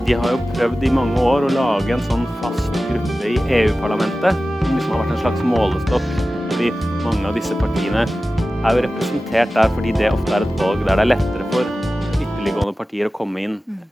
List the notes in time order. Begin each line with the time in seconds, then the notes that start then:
Already playing: F3 A#3 C4 F4 F#4 D5 F5 C6
0.06 G#1 F5, kick, closed hi-hat
0.22 C4 F#4 A#4 F5, snare, closed hi-hat, muted conga, high conga
0.39 F#1
0.54 F#4, snare, closed hi-hat, high conga, low conga
0.71 F#1
0.85 G1 F3 A#3 D4 F4 G4 D5 G5 D6, kick, closed hi-hat, muted conga, low conga
1.16 F3 A#3 D4 G4, kick, closed hi-hat
1.32 muted fingered electric bass stroke, high conga
1.47 A#3 D4 F4 G4 D5, snare, closed hi-hat
1.63 high conga
1.79 A1, closed hi-hat, muted conga, high conga
1.97 snare
2.10 kick, closed hi-hat, muted conga
2.14 E4
2.41 F3 A#3 D4 G#4, muted fingered electric bass stroke, closed hi-hat, muted conga
2.49 A4
2.58 G1, kick, closed hi-hat
2.73 A#3 F4 G4 D5, snare, closed hi-hat, muted conga, high conga
2.89 D2
3.04 open hi-hat, muted conga, high conga, low conga
3.09 G4
3.21 G4, closed hi-hat
3.36 E1 E3 A#3 D4 G4 E5, kick, closed hi-hat, low conga
3.67 E3 A#3 D4 A#4, kick, closed hi-hat, muted conga
3.82 muted fingered electric bass stroke, high conga
3.98 A#3 E4 G4 D5, snare, closed hi-hat, muted conga
4.13 high conga
4.29 E2, closed hi-hat, muted conga, high conga
4.61 D#3 F3 C#4 D#4 G4 C#5 F5 D#6, kick, snare, muted conga
4.79 snare
4.93 D#2 F3 C#4 D#4 G4, high tom
5.09 high tom
5.24 F2 A#3 F4 G4 C#5, muted conga, high conga
5.40 mid tom
5.55 C#2 G4, floor tom, muted conga, high conga, low conga
5.71 floor tom
5.87 D2 F3 C4 D4 E4 F4 A4 C5 D5 E5 D6, kick, crash, low conga
6.18 F3 C4 D4 A4 E5, kick, closed hi-hat, muted conga
6.34 muted fingered electric bass stroke, high conga
6.49 C4 D4 F4 A4 E5, snare, closed hi-hat, muted conga
6.66 high conga
6.81 E2, closed hi-hat, high conga
6.99 snare
7.12 E4, kick, closed hi-hat, muted conga
7.43 F3 C4 D4 E4 A4, muted fingered electric bass stroke, closed hi-hat, muted conga
7.60 D2, kick
7.75 C4 F4 A4 E5, muted fingered electric bass stroke, snare, closed hi-hat, muted conga, high conga
7.91 C2
8.01 E4
8.06 F4, snare, closed hi-hat, muted conga, high conga, low conga
8.23 G#1, closed hi-hat
8.37 A1 G3 A3 C4 E4 G4 A4 G5 C6, kick, closed hi-hat, low conga
8.69 G3 A3 C4 E4 A4, closed hi-hat, muted conga
8.84 muted fingered electric bass stroke, high conga
9.00 E4 G4 C5 E5, snare, closed hi-hat, muted conga
9.16 high conga
9.32 open hi-hat, muted conga, high conga
9.49 snare
9.62 F1 F3 A3 C4 E4 A4 A5, kick, closed hi-hat
9.94 F3 A3 C4 E4 F#4, kick, closed hi-hat
10.02 G4
10.11 F1, kick
10.25 C4 F4 A4 E5, muted fingered electric bass stroke, snare, closed hi-hat, muted conga, high conga
10.43 E1
10.57 G4, snare, closed hi-hat, muted conga, high conga, low conga
10.74 F#1
10.88 G1 G3 A#3 D4 F4 G4 A4 G5 A#5, kick, closed hi-hat, low conga
11.19 G3 A#3 D4 F4 C5, kick, closed hi-hat, muted conga
11.36 muted fingered electric bass stroke, high conga
11.51 A#3 D4 F4 A4 D5, snare, closed hi-hat, muted conga
11.68 high conga
11.83 A1, closed hi-hat, high conga
12.00 snare
12.13 E4, kick, closed hi-hat, muted conga
12.45 F3 G3 A#3 D4 A#4, muted fingered electric bass stroke, closed hi-hat, muted conga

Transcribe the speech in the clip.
De har jo prøvd i mange år å lage en sånn fast gruppe i EU-parlamentet, som liksom har vært en slags målestokk. Fordi mange av disse partiene er jo representert der fordi det ofte er et valg der det er lettere for ytterliggående partier å komme inn mm.